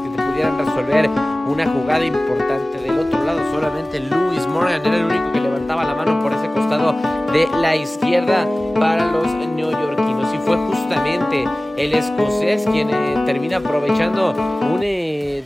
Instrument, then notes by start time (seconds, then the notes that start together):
kora
Already playing: C#4 E4 F#4
0.18 F#4
0.44 C#4
0.67 D4
0.92 A3
1.16 C#4
1.66 B3
1.90 F#4
2.14 G#4
2.39 F#4
2.89 E4
3.13 D4
3.37 F#4
3.62 D4
4.11 F#4
4.36 C#4
4.61 D4
4.85 A3
5.10 F#4
5.34 B3
5.83 D4
6.07 A3
6.32 D4
6.56 A3
6.79 B3
7.04 D4
7.28 C#4
7.53 D4
8.02 B3
8.27 G#3
8.76 A3
8.99 F4
9.24 B3
9.73 D4
9.98 A3
10.23 D4
10.47 A3
10.72 B3
10.96 D4
11.21 C#4
11.45 D4
11.93 B3
12.18 G#3
12.66 A3
12.92 F#4
13.16 B3
13.65 D4
13.89 A3
14.13 D4
14.38 A3
14.61 B3